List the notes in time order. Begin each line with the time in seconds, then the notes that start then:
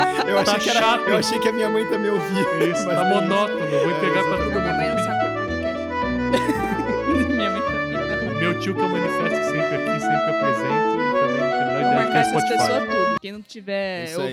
Already playing: D3 F#4
0.00 F#4
0.12 A4
0.23 D4 F#4 A4 B4
0.39 C#5
0.51 A3 D5
0.67 D5
0.78 D4 F#4 A4 E5
0.94 D5
1.06 A3 B4
1.22 A4
1.34 E4 A4 B4
1.50 B4
1.62 E3 A4
1.78 B4
1.89 E4 A4 B4
2.16 G3 G4
2.31 B4
2.44 F#4 G4 B4 C#5
2.61 D5
2.72 D3 E5
2.88 E5
3.00 F#4 G4 B4 F#5
3.15 E5
3.27 A3 C#5
3.43 B4
3.53 E4 A4 C#5
3.71 C#5
3.81 E3 B4
3.99 C#5
4.08 E4 A4 B4 C#5
4.26 C#5
4.36 D2 D3 D5
4.55 E5
4.65 D4 E4 F#4 F#5
4.82 E5
4.92 A1 A3 E5
5.09 F#5
5.19 D4 E4 F#4 E5
5.35 D5
5.46 E2 E3 D5
5.62 E5
5.71 D4 E4 E5
5.75 G4 D5
5.90 B4
6.01 B1 B2 D5
6.15 B4
6.28 D4 E4 G4 B4
6.43 A4
6.54 A1 A3 G4
6.70 A4
6.83 E4 A4 B4 C#5
6.97 C#5
7.10 E2 E3 D5
7.26 D5
7.37 E4 A4 C#5 E5
7.53 C#5
7.65 D2 D3 D5
7.92 D4 E4 F#4 E5
7.98 D5
8.21 A1 A3
8.28 C#5 D5
8.34 D5
8.49 D4 E4 F#4
8.76 D3 A4
8.93 A3 B4
9.02 F#4 C#5
9.18 A3 D5
9.31 F#4 E5
9.46 D3 D5
9.59 F#4 E5
9.75 D3 D5
9.86 A3 E5
10.02 E4 F#5
10.14 A3 E5
10.29 E4 E5
10.40 A3 C#5
10.55 E4 B4
10.69 A3 A4
10.85 E4
10.96 B3 B4
11.11 F#4 C#5
11.24 B3 D5
11.39 F#4 E5
11.51 B3 F#5
11.65 F#4 E5
11.77 B3 F#5
11.82 F#5
11.95 F#4 E5
12.05 A3 F#5
12.09 F#5
12.22 E4 G5
12.34 F#5
12.48 E4 F#5
12.60 A4 E5
12.75 A3 D5
12.88 A4 C#5
13.06 A3
13.14 D5